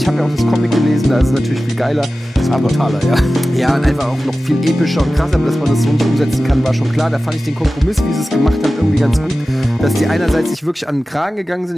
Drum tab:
RD |x-xxx-x-x-x-x-xx|x-x-x-xxx-x-x-xx|x-xxx-x-x-x-x-xx|x-x-x-xxx-x-x-xx|
HH |p-p-p-p-p-p-p-p-|p-p-p-p-p-p-p-p-|p-p-p-p-p-p-p-p-|p-p-p-p-p-p-p-p-|
SD |----o----o----o-|-o--o--o-o----oo|-o-oo--o-o----o-|---oo---------o-|
BD |-------o------o-|---o---o------oo|o------o------oo|o--o---o------o-|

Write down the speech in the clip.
Ich habe ja auch das Comic gelesen, da ist es natürlich viel geiler. aber brutaler, ja. ja, und einfach auch noch viel epischer und krasser, aber dass man das so nicht umsetzen kann, war schon klar. Da fand ich den Kompromiss, wie sie es gemacht haben, irgendwie ganz gut, dass die einerseits sich wirklich an den Kragen gegangen sind.